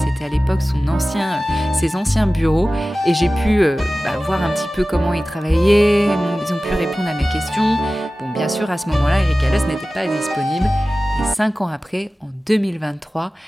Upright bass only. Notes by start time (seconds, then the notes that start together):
0.33 C2
1.49 D2
2.06 G1
3.22 C#2
3.79 D2
4.94 D2
5.50 D2
7.20 D2
8.91 C2
10.61 G1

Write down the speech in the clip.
C'était à l'époque son ancien, euh, ses anciens bureaux et j'ai pu euh, bah, voir un petit peu comment ils travaillaient. Ils ont pu répondre à mes questions, Bon, bien sûr, à ce moment-là, Erika Lust n'était pas disponible et cinq ans après, en 2023,